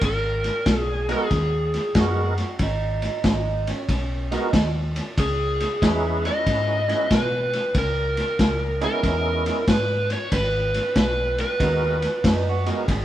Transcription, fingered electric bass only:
0.02 0.48 G#1 medium
0.66 1.13 B1 medium
1.31 1.77 D#2 medium
1.95 2.41 F#2 medium
2.60 3.06 G#1 medium
3.24 3.70 G#1 medium
3.89 4.35 B1 medium
4.53 5.00 D#2 medium
5.17 5.64 C#2 medium
5.82 6.28 E2 medium
6.46 6.92 G#2 medium
7.11 7.57 B2 medium
7.75 8.21 C#2 medium
8.39 8.85 C#2 medium
9.04 9.50 E2 medium
9.68 10.14 G#2 medium
10.32 10.78 G#1 medium
10.96 11.42 B1 medium
11.60 12.06 D#2 medium
12.24 12.70 F#2 medium
12.88 13.05 G#1 loud

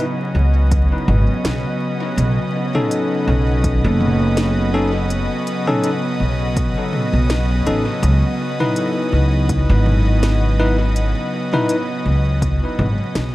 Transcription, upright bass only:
0.35 0.88 C#2 medium
1.08 1.26 G#1 loud
1.45 1.63 B1 medium
2.17 2.36 B1 loud
3.27 3.81 B1 medium
3.84 5.27 F#1 loud
6.20 6.73 B1 medium
7.13 7.63 B1 medium
7.66 7.84 A1 medium
8.03 8.21 C#2 loud
9.12 9.66 C#2 medium
9.69 11.12 G#1 loud
12.05 12.59 C#2 medium
12.79 12.97 G#1 loud
13.15 13.33 B1 medium

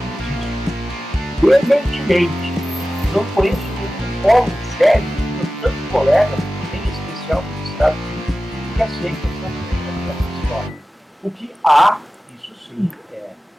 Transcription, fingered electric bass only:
0.19 0.92 A#1 medium
1.14 1.32 D2 loud
1.37 1.56 D2 medium
1.85 2.03 D2 medium
2.09 3.04 F2 loud
3.04 3.31 G2 loud
3.40 3.49 G3 medium
3.52 3.88 B1 loud
3.99 4.72 A#1 loud
4.95 5.13 D2 loud
5.18 5.37 D2 medium
5.66 5.84 D2 medium
5.90 6.63 G1 loud
6.85 7.03 G1 medium
7.33 7.69 G1 loud
7.80 8.17 A#1 medium
8.28 8.46 A#1 medium
8.52 8.71 C2 medium
8.76 9.13 D2 loud
9.23 9.60 D2 medium
9.72 10.08 F2 medium
10.20 10.38 F2 medium
10.43 10.66 G1 loud

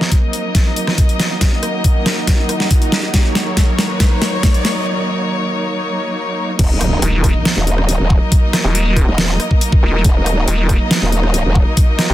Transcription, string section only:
0.00 6.55 F#3 medium
0.00 6.55 A#3 medium
0.00 6.55 D#4 medium
0.00 6.55 A#4 medium
0.00 3.10 D#5 medium
3.14 6.56 C#5 medium
6.59 12.13 F#3 medium
6.59 12.13 A#3 medium
6.59 12.13 D#4 medium
6.59 12.13 A#4 medium
6.59 12.13 D#5 medium

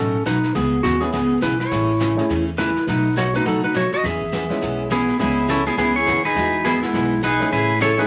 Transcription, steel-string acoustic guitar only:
0.00 0.16 B2 medium
0.00 0.16 F#3 medium
0.00 0.16 A3 medium
0.00 0.16 D#4 medium
0.00 0.16 F#4 medium
0.25 0.37 B2 medium
0.25 0.37 F#3 medium
0.25 0.37 A3 medium
0.25 0.37 D#4 medium
0.25 0.37 F#4 medium
0.55 0.74 C#3 soft
0.55 0.74 E3 medium
0.55 0.75 B3 medium
0.55 0.75 C#4 soft
0.55 0.75 G#4 medium
0.83 0.95 C#3 medium
0.83 0.95 E3 medium
0.83 0.95 B3 medium
0.83 0.95 C#4 medium
0.83 0.95 G#4 medium
1.12 1.32 C#3 medium
1.12 1.32 E3 medium
1.12 1.32 B3 medium
1.12 1.32 C#4 medium
1.12 1.33 G#4 medium
1.41 1.53 C#3 medium
1.41 1.53 E3 medium
1.41 1.53 B3 medium
1.41 1.53 C#4 medium
1.41 1.53 G#4 medium
1.71 1.91 C#3 medium
1.71 1.91 E3 medium
1.71 1.91 A3 medium
1.71 1.91 C#4 medium
1.71 1.91 G#4 medium
2.00 2.11 C#3 medium
2.00 2.11 E3 medium
2.00 2.11 A3 medium
2.00 2.11 C#4 medium
2.00 2.12 G#4 medium
2.29 2.49 C#3 medium
2.29 2.49 E3 medium
2.29 2.49 A3 medium
2.29 2.49 C#4 medium
2.29 2.49 G#4 medium
2.58 2.69 C#3 medium
2.58 2.69 E3 medium
2.58 2.69 A3 medium
2.58 2.69 C#4 medium
2.58 2.69 G#4 medium
2.87 3.07 B2 soft
2.87 3.07 F#3 medium
2.87 3.07 A3 medium
2.87 3.07 D#4 medium
2.87 3.07 F#4 medium
3.16 3.27 B2 medium
3.16 3.27 F#3 medium
3.16 3.27 A3 medium
3.16 3.27 D#4 medium
3.16 3.27 F#4 medium
3.45 3.65 B2 medium
3.45 3.65 F#3 medium
3.45 3.65 A3 medium
3.45 3.65 D#4 medium
3.45 3.65 F#4 medium
3.74 3.85 B2 medium
3.74 3.85 F#3 medium
3.74 3.85 A3 medium
3.74 3.85 D#4 medium
3.74 3.86 F#4 medium
4.04 4.23 E3 medium
4.04 4.23 B3 medium
4.04 4.23 C#4 medium
4.04 4.24 G#4 medium
4.32 4.43 E3 medium
4.32 4.43 B3 medium
4.32 4.44 C#4 medium
4.32 4.44 G#4 medium
4.61 4.81 E3 medium
4.61 4.81 B3 medium
4.61 4.81 C#4 medium
4.61 4.81 G#4 medium
4.90 5.01 E3 medium
4.90 5.01 B3 medium
4.90 5.01 C#4 medium
4.90 5.01 G#4 medium
5.19 5.39 C#3 medium
5.19 5.39 E3 medium
5.19 5.39 B3 medium
5.19 5.39 C#4 medium
5.19 5.39 G#4 medium
5.48 5.59 C#3 medium
5.48 5.59 E3 medium
5.48 5.59 B3 medium
5.48 5.59 C#4 medium
5.48 5.60 G#4 medium
5.77 5.97 C#3 medium
5.77 5.97 E3 medium
5.77 5.97 B3 medium
5.77 5.97 C#4 medium
5.77 5.98 G#4 medium
6.06 6.17 C#3 medium
6.06 6.17 E3 medium
6.06 6.18 B3 medium
6.06 6.18 C#4 medium
6.06 6.18 G#4 medium
6.35 6.55 E3 medium
6.35 6.55 B3 medium
6.35 6.55 D#4 medium
6.35 6.55 G#4 medium
6.64 6.75 E3 medium
6.64 6.75 B3 medium
6.64 6.76 D#4 medium
6.64 6.76 G#4 medium
6.93 7.13 E3 medium
6.93 7.13 B3 medium
6.93 7.13 D#4 medium
6.93 7.14 G#4 medium
7.23 7.34 E3 medium
7.23 7.34 B3 medium
7.23 7.34 D#4 medium
7.23 7.34 G#4 medium
7.51 7.71 C#3 medium
7.51 7.71 E3 medium
7.51 7.71 A3 medium
7.51 7.72 C#4 medium
7.51 7.72 G#4 medium
7.80 7.91 C#3 medium
7.80 7.91 E3 medium
7.80 7.92 A3 medium
7.80 7.92 C#4 medium
7.80 7.92 G#4 medium

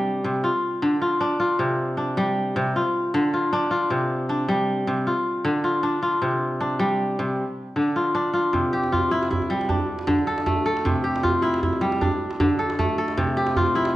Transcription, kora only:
0.00 0.23 C3 medium
0.00 0.48 G3 medium
0.00 1.20 D4 medium
0.00 0.43 F4 medium
0.24 0.48 C3 medium
0.43 1.01 F4 medium
0.82 1.64 D3 medium
1.01 1.39 F4 medium
1.20 1.97 D4 medium
1.40 2.75 F4 medium
1.59 2.55 C3 medium
1.97 3.52 D4 medium
2.17 2.80 G3 medium
2.56 2.80 C3 medium
2.76 3.33 F4 medium
3.14 3.96 D3 medium
3.33 3.70 F4 medium
3.52 4.29 D4 medium
3.71 5.06 F4 medium
3.90 4.86 C3 medium
4.29 5.83 D4 medium
4.48 5.11 G3 medium
4.87 5.11 C3 medium
5.07 5.64 F4 medium
5.44 6.27 D3 medium
5.64 6.02 F4 medium
5.83 6.60 D4 medium
6.03 7.54 F4 medium
6.22 7.18 C3 medium
6.61 8.14 D4 medium
6.80 7.43 G3 medium
7.19 7.43 C3 medium
7.76 8.58 D3 medium
7.96 8.33 F4 medium
8.15 9.69 D4 medium
8.34 8.92 F4 medium
8.53 9.74 C3 medium
8.73 10.14 G4 medium
8.92 10.44 F4 medium
9.11 9.30 E4 medium
9.30 10.87 E4 medium
9.50 9.74 G3 medium
9.69 11.37 D4 medium
10.07 10.90 D3 medium
10.27 10.65 A4 medium
10.46 12.46 A3 medium
10.66 11.97 A4 medium
10.85 12.06 C3 medium
11.04 12.45 G4 medium
11.23 12.75 F4 medium
11.42 11.62 E4 medium
11.63 13.19 E4 medium
11.81 12.06 G3 medium
12.01 13.69 D4 medium
12.40 13.22 D3 medium
12.59 12.97 A4 medium
12.79 13.96 A3 medium
12.98 13.96 A4 medium
13.17 13.96 C3 medium
13.37 13.96 G4 medium
13.57 13.96 F4 medium
13.75 13.95 E4 medium

